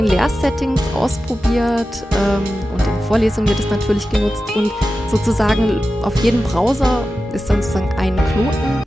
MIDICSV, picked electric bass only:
0, 0, Header, 1, 2, 480
1, 0, Start_track
1, 0, Tempo, 673854
1, 67, Time_signature, 4, 2, 24, 8
1, 6293, End_track
2, 0, Start_track
2, 0, Title_t, "Picked electric bass"
2, 0, Program_c, 0, 34
2, 65, Note_on_c, 0, 39, 100
2, 518, Note_off_c, 0, 39, 0
2, 542, Note_on_c, 0, 39, 92
2, 1716, Note_off_c, 0, 39, 0
2, 1986, Note_on_c, 0, 32, 91
2, 2438, Note_off_c, 0, 32, 0
2, 2466, Note_on_c, 0, 32, 94
2, 3638, Note_off_c, 0, 32, 0
2, 3663, Note_on_c, 0, 32, 84
2, 3888, Note_off_c, 0, 32, 0
2, 3905, Note_on_c, 0, 34, 104
2, 4358, Note_off_c, 0, 34, 0
2, 4382, Note_on_c, 0, 34, 88
2, 5556, Note_off_c, 0, 34, 0
2, 5824, Note_on_c, 0, 39, 102
2, 6160, Note_off_c, 0, 39, 0
2, 6186, Note_on_c, 0, 36, 84
2, 6293, Note_off_c, 0, 36, 0
2, 6293, End_track
0, 0, End_of_file